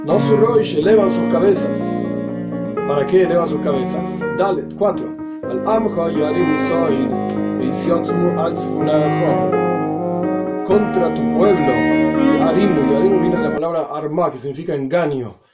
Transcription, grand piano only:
0.10 0.41 A#3 medium
0.83 0.98 D#4 medium
1.07 1.22 C#4 medium
1.31 1.47 C4 medium
1.56 1.71 C#4 medium
1.81 1.96 F4 medium
2.04 2.34 C#4 medium
2.52 2.67 C#4 medium
2.77 3.07 G#4 medium
3.25 3.40 F#4 medium
3.49 3.64 D#4 medium
3.73 3.88 F#4 medium
3.97 4.12 F#4 medium
4.21 4.52 A#4 medium
4.94 5.10 D#4 medium
5.19 5.34 D#4 medium
5.43 5.74 C4 medium
6.15 6.30 D#4 medium
6.40 6.55 D#4 medium
6.64 6.79 C#4 medium
6.88 7.03 D#4 medium
7.12 7.27 F#4 medium
7.36 7.67 D#4 medium
7.85 8.00 D#4 medium
8.09 8.39 G#4 medium
8.57 8.72 F#4 medium
8.81 8.96 D#4 medium
9.05 9.19 F#4 medium
9.28 9.43 F#4 medium
9.52 9.82 G#4 medium
10.23 10.38 D#4 medium
10.47 10.62 D#4 medium
10.71 11.01 A#3 medium
11.43 11.58 D#4 medium
11.68 11.82 D#4 medium
11.91 12.06 C#4 medium
12.14 12.29 D#4 medium
12.39 12.54 F#4 medium
12.63 12.93 D#4 medium
13.11 13.26 D#4 medium
13.36 13.58 A#4 medium

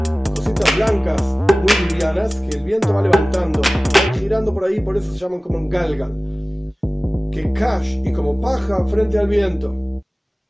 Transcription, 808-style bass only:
0.00 0.17 D#2 loud
0.15 0.25 C2 loud
0.26 0.45 G1 loud
0.46 0.56 G#1 loud
0.56 0.86 G#1 loud
0.87 1.17 C2 loud
1.18 1.40 C2 loud
1.39 1.48 G2 loud
1.49 2.68 C2 loud
2.82 3.12 G2 loud
3.13 3.53 C2 loud
3.54 3.74 C2 loud
3.75 3.85 C2 loud
3.85 4.07 C2 loud
4.06 4.15 C3 loud
4.16 4.48 G#1 loud
4.47 4.57 D#2 loud
4.78 5.17 G#1 loud
5.50 6.69 G#1 loud
6.83 7.03 G1 loud
7.04 7.14 G#1 loud
7.14 7.44 G#1 loud
7.45 8.04 C2 loud
8.06 8.75 C2 loud
8.78 9.98 C2 loud

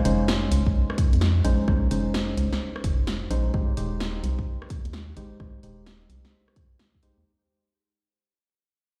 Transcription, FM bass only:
0.05 0.48 F1 medium
0.51 0.63 C#2 medium
1.13 1.41 F2 medium
1.44 1.56 A#1 medium
1.68 1.87 A#1 loud
1.91 2.34 F1 medium
2.37 2.49 C#2 medium
2.84 3.27 F1 medium
3.30 3.50 A#1 medium
3.54 3.73 G#1 loud
3.77 4.20 D#1 medium
4.24 4.35 C2 medium
4.85 5.14 D#2 medium
5.17 5.28 G#1 medium
5.40 5.59 G#1 medium
5.63 6.07 D#1 medium
6.10 6.21 C2 medium
7.18 7.24 D#2 medium

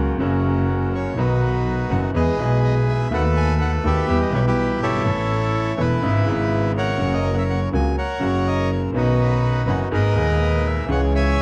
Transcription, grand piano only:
0.00 0.16 C#2 medium
0.00 0.16 C#3 medium
0.00 0.16 F#3 medium
0.00 0.17 A#3 medium
0.00 0.17 F#4 medium
0.18 1.12 F#2 medium
0.18 1.11 C#3 medium
0.18 1.12 F#3 medium
0.18 1.13 A#3 medium
0.22 1.13 F#4 medium
1.16 1.87 B1 medium
1.16 1.87 B2 medium
1.16 1.86 D#3 medium
1.16 1.86 F#3 medium
1.16 1.87 B3 medium
1.16 1.88 F#4 medium
1.90 2.10 F#1 medium
1.90 2.11 F#2 medium
1.90 2.10 D#3 medium
1.90 2.10 F#3 soft
1.90 2.11 B3 medium
1.90 2.11 F#4 medium
2.14 2.35 E2 medium
2.14 2.35 E3 medium
2.14 2.35 G#3 medium
2.14 2.35 B3 medium
2.14 2.35 G#4 medium
2.37 3.08 B1 medium
2.37 3.08 B2 medium
2.37 3.07 E3 medium
2.37 3.08 G#3 medium
2.37 3.08 B3 medium
2.41 3.09 G#4 medium
3.10 3.81 D#2 medium
3.10 3.11 D#3 medium
3.10 3.81 D#3 medium
3.10 3.80 A3 medium
3.10 3.81 B3 medium
3.14 3.82 F#4 medium
3.84 4.05 D#2 medium
3.84 4.05 D#3 medium
3.84 4.05 A3 medium
3.84 4.05 B3 medium
3.84 4.05 F#4 medium
4.08 4.29 E2 medium
4.08 4.29 E3 medium
4.08 4.29 G3 medium
4.08 4.29 B3 medium
4.08 4.29 G4 medium
4.31 5.02 B1 medium
4.31 5.02 B2 medium
4.31 5.01 E3 medium
4.31 5.01 G3 medium
4.31 5.02 B3 medium
4.31 5.03 G4 medium
4.88 4.93 F#1 soft
4.94 5.00 G1 medium
5.00 5.06 G#1 medium
5.04 5.75 A1 medium
5.04 5.75 A2 medium
5.04 5.74 E3 medium
5.04 5.74 A3 medium
5.04 5.75 B3 medium
5.08 5.76 A4 medium
5.77 5.98 E1 medium
5.77 5.98 E2 medium
5.77 5.98 E3 medium
5.77 5.98 A3 medium
5.77 5.98 B3 medium
5.77 5.98 A4 medium
6.02 6.23 G#1 medium
6.02 6.23 G#2 medium
6.02 6.23 C#3 medium
6.02 6.23 G#3 medium
6.02 6.23 B3 medium
6.02 6.23 E4 medium
6.25 6.96 G#1 medium
6.25 6.96 G#2 medium
6.25 6.95 C#3 medium
6.25 6.96 G#3 medium
6.25 6.96 B3 medium
6.29 6.97 E4 medium
6.98 7.69 F#2 medium
6.98 7.68 C#3 medium
6.98 7.69 F#3 medium
6.98 7.69 A#3 medium
6.98 7.70 F#4 medium
7.73 7.93 C#2 medium
7.73 7.93 C#3 medium
7.73 7.93 F#3 medium
7.73 7.93 A#3 medium
7.73 7.93 F#4 medium
8.20 8.91 F#2 medium
8.20 8.90 C#3 medium
8.20 8.91 F#3 medium
8.20 8.91 A#3 medium
8.20 8.92 F#4 medium
8.92 9.64 B1 medium
8.92 9.63 B2 medium
8.92 9.63 D#3 medium
8.92 9.63 B3 medium
8.92 9.64 C#4 medium
8.92 9.64 F#4 medium
9.67 9.87 F#1 medium
9.67 9.87 F#2 medium
9.67 9.87 D#3 medium
9.67 9.87 B3 soft
9.67 9.88 C#4 medium
9.67 9.87 F#4 medium
9.91 10.12 G#1 medium
9.91 10.12 G#2 medium
9.91 10.12 D#3 medium
9.91 10.12 A#3 medium
9.91 10.12 B3 medium
9.91 10.12 G#4 medium
10.14 10.85 D#1 medium
10.14 10.85 D#2 medium
10.14 10.84 D#3 medium
10.14 10.84 G#3 medium
10.14 10.85 B3 medium
10.18 10.86 G#4 medium
10.86 11.41 C#2 medium
10.86 11.41 C#3 medium
10.86 11.41 E3 medium
10.86 11.41 G#3 medium
10.86 11.41 C#4 medium
10.90 11.41 G#4 medium

